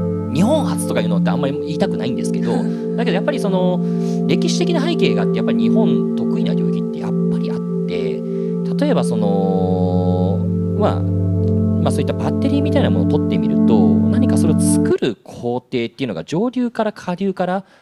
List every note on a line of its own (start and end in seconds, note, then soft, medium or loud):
0.00 0.94 G2 medium
0.00 14.92 F3 medium
0.00 0.95 A3 medium
0.00 3.04 D4 medium
0.00 14.92 A4 medium
1.49 12.61 G4 medium
1.53 9.31 A#3 medium
9.31 14.92 G2 medium
10.13 14.92 A3 medium
11.38 14.92 D4 medium